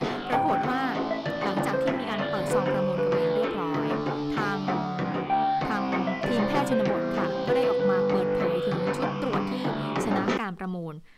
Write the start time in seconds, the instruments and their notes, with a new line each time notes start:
Already playing: distorted electric guitar G2 D3 G3, electric slide guitar F#5
0.01 fingered electric bass E1, kick, snare
0.32 fingered electric bass G1, electric slide guitar G5, mid tom
0.48 fingered electric bass A1, floor tom
0.63 fingered electric bass A1, distorted electric guitar A2 E3 A3, electric slide guitar F#5, kick, floor tom
0.95 floor tom
1.11 electric slide guitar E5
1.26 fingered electric bass A1, electric slide guitar D5, kick
1.41 floor tom
1.57 mid tom
1.73 electric slide guitar C5
1.87 fingered electric bass G1, distorted electric guitar G2 D3 G3, electric slide guitar E5, kick, floor tom
2.19 electric slide guitar D5, floor tom
2.34 fingered electric bass E1
2.50 fingered electric bass G1, electric slide guitar C5, kick
2.66 floor tom
2.97 fingered electric bass G2, electric slide guitar B4
3.12 fingered electric bass D2, distorted electric guitar D3 A3 D4, kick, floor tom
3.43 electric slide guitar A4, floor tom
3.74 fingered electric bass D2, electric slide guitar A4, kick
3.90 floor tom
4.06 mid tom
4.36 distorted electric guitar D3 A3 D4, fingered electric bass D3, kick, floor tom
4.67 fingered electric bass D2, electric slide guitar F#5, floor tom
4.98 fingered electric bass C2, kick
5.14 floor tom
5.29 fingered electric bass D2, electric slide guitar G5
5.61 fingered electric bass C2, distorted electric guitar C3 G3 C4, electric slide guitar F#5, kick, floor tom
5.92 floor tom
6.07 electric slide guitar E5
6.23 fingered electric bass C2, electric slide guitar D5, kick
6.38 floor tom
6.54 mid tom
6.72 electric slide guitar C5
6.85 fingered electric bass E2, distorted electric guitar C3 G3 C4, kick, floor tom
7.16 floor tom
7.32 fingered electric bass A1
7.47 fingered electric bass C2, electric slide guitar B4, kick
7.63 floor tom
7.78 fingered electric bass G1, distorted electric guitar G2 D3, electric slide guitar B4
7.82 distorted electric guitar G3
8.10 kick, floor tom
8.40 floor tom
8.71 fingered electric bass G1, kick
8.87 floor tom
9.02 distorted electric guitar G2 D3 G3, mid tom
9.33 fingered electric bass G2, kick, high tom
9.64 fingered electric bass D2, mid tom
9.96 fingered electric bass B1, kick, mid tom
10.11 mid tom
10.28 fingered electric bass A1, snare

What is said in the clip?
ปรากฏว่าหลังจากที่มีการเปิดซองประมูลกันไปเรียบร้อยทางทางทีมแพทย์ชนบทค่ะ ก็ได้ออกมาเปิดเผยถึงชุดตรวจที่ชนะการประมูล